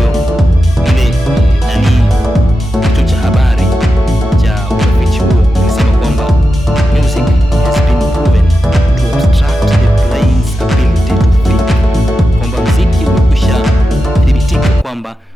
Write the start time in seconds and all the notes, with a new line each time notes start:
Already playing: D5 A5 F6
0.03 D3 D4 F4 A4 D5, closed hi-hat
0.14 D2, closed hi-hat, open hi-hat
0.28 E3 D4 F4 A4 D5, closed hi-hat
0.39 E2 E5 D6 G#6, kick, closed hi-hat
0.52 closed hi-hat
0.63 closed hi-hat, open hi-hat
0.77 E1 E3 E4 G#4 B4 D5, closed hi-hat
0.87 kick, snare, clap, closed hi-hat
1.02 B1, closed hi-hat
1.13 closed hi-hat, open hi-hat
1.26 C#3 E3 E4 G#4 B4 D5, closed hi-hat
1.37 E1, kick, closed hi-hat
1.51 closed hi-hat
1.62 E3 E4 G#4 B4 F#5, closed hi-hat, open hi-hat
1.75 G#2, closed hi-hat
1.86 kick, snare, clap, closed hi-hat
2.00 E3 E4 G#4 B4 D5, closed hi-hat
2.11 E1 A3 E4 G#4 B4 F#5, closed hi-hat, open hi-hat
2.24 A3 E4 G#4 B4 D5, closed hi-hat
2.35 A1 A4 F#5 C#6, kick, closed hi-hat
2.49 closed hi-hat
2.60 closed hi-hat, open hi-hat
2.74 A2 A3 E4 F#4 A4 C#5, closed hi-hat
2.84 kick, snare, clap, closed hi-hat, open hi-hat
2.98 E2, closed hi-hat
3.09 closed hi-hat, open hi-hat
3.23 F#2 A3 E4 F#4 A4 C#5, closed hi-hat
3.34 kick, closed hi-hat
3.47 snare, closed hi-hat
3.58 F#2 A3 E4 F#4 A4 C#5, closed hi-hat, open hi-hat
3.72 A3 E4 F#4 A4 C#5, closed hi-hat
3.82 kick, snare, clap, closed hi-hat
3.96 A3 E4 F#4 A4 C#5, closed hi-hat
4.08 A1, closed hi-hat, open hi-hat
4.21 A3 E4 F#4 A4 C#5, closed hi-hat
4.32 A1 G#5, kick, closed hi-hat
4.46 closed hi-hat
4.57 closed hi-hat, open hi-hat
4.70 A2 A3 E4 F#4 A4 C#5, closed hi-hat
4.81 kick, snare, clap, closed hi-hat
4.95 E2, closed hi-hat
5.06 closed hi-hat, open hi-hat
5.19 F#2 A3 E4 F#4 A4 C#5, closed hi-hat
5.30 kick, closed hi-hat
5.44 closed hi-hat
5.55 F#2 A3 E4 F#4 A4 C#5, closed hi-hat, open hi-hat
5.69 A3 E4 F#4 A4 C#5, closed hi-hat
5.79 kick, snare, clap, closed hi-hat
5.93 E4 F#4 A4 C#5, closed hi-hat
6.04 D2 D5 A5 F6, closed hi-hat, open hi-hat
6.18 D3 D4 F4 A4 D5, closed hi-hat
6.29 D2, kick, closed hi-hat
6.43 closed hi-hat
6.53 closed hi-hat, open hi-hat
6.67 D1 D3 D4 F4 A4 D5, closed hi-hat
6.78 kick, snare, clap, closed hi-hat, open hi-hat
6.92 A1, closed hi-hat
7.03 closed hi-hat, open hi-hat
7.16 B2 D3 D4 F4 A4 D5, closed hi-hat
7.27 kick, closed hi-hat
7.41 snare, closed hi-hat
7.52 A1 D3 D4 F4 A4 D5, closed hi-hat, open hi-hat
7.65 D3 D4 F4 A4 D5, closed hi-hat
7.76 kick, snare, clap, closed hi-hat
7.90 D3 D4 F4 A4 D5, closed hi-hat
8.01 D2, closed hi-hat, open hi-hat
8.14 E3 D4 F4 A4 D5, closed hi-hat
8.25 E2 E5 D6 G#6, kick, closed hi-hat
8.39 closed hi-hat
8.50 closed hi-hat, open hi-hat
8.64 E1 E3 E4 G#4 B4 D5, closed hi-hat
8.74 kick, snare, clap, closed hi-hat
8.88 B1, closed hi-hat
8.99 closed hi-hat, open hi-hat
9.13 C#3 E3 E4 G#4 B4 D5, closed hi-hat
9.24 E1, kick, closed hi-hat
9.38 closed hi-hat
9.48 E3 E4 G#4 B4 D5, closed hi-hat, open hi-hat
9.62 G#2 E3 E4 G#4 B4 D5, closed hi-hat
9.73 kick, snare, clap, closed hi-hat
9.86 E3 E4 G#4 B4 D5, closed hi-hat
9.98 E1, closed hi-hat, open hi-hat
10.11 A3 E4 G#4 B4 D5, closed hi-hat
10.22 A1 A4 F#5 C#6, kick, closed hi-hat, crash
10.36 closed hi-hat
10.47 closed hi-hat, open hi-hat
10.60 A2 A3 E4 F#4 A4 C#5, closed hi-hat
10.71 kick, snare, clap, closed hi-hat, open hi-hat
10.85 E2, closed hi-hat
10.96 closed hi-hat, open hi-hat
11.10 F#2 A3 E4 F#4 A4 C#5, closed hi-hat
11.21 kick, closed hi-hat
11.34 snare, closed hi-hat
11.45 F#2 A3 E4 F#4 A4 C#5, closed hi-hat, open hi-hat
11.59 A3 E4 F#4 A4 C#5, closed hi-hat
11.69 kick, snare, clap, closed hi-hat
11.83 A3 E4 F#4 A4 C#5, closed hi-hat
11.94 A1, closed hi-hat, open hi-hat
12.08 A3 E4 F#4 A4 C#5, closed hi-hat
12.19 A1, kick, closed hi-hat
12.32 closed hi-hat
12.43 closed hi-hat, open hi-hat
12.57 A2 A3 E4 F#4 A4 C#5, closed hi-hat
12.67 kick, snare, clap, closed hi-hat
12.82 E2, closed hi-hat
12.93 closed hi-hat, open hi-hat
13.06 F#2 A3 E4 F#4 A4 C#5, closed hi-hat
13.17 kick, closed hi-hat
13.31 closed hi-hat
13.42 F#2 A3 E4 F#4 A4 C#5, closed hi-hat, open hi-hat
13.55 A3 E4 F#4 A4 C#5, closed hi-hat
13.66 kick, snare, clap, closed hi-hat
13.80 E4 F#4 A4 C#5, closed hi-hat
13.91 D2 D5 A5 F6, closed hi-hat, open hi-hat
14.04 D3 D4 F4 A4 D5, closed hi-hat
14.15 D2, kick, closed hi-hat
14.29 closed hi-hat
14.40 closed hi-hat, open hi-hat
14.54 D1 D3 D4 F4 A4 D5, closed hi-hat
14.64 kick, snare, clap, closed hi-hat, open hi-hat
14.78 A1, closed hi-hat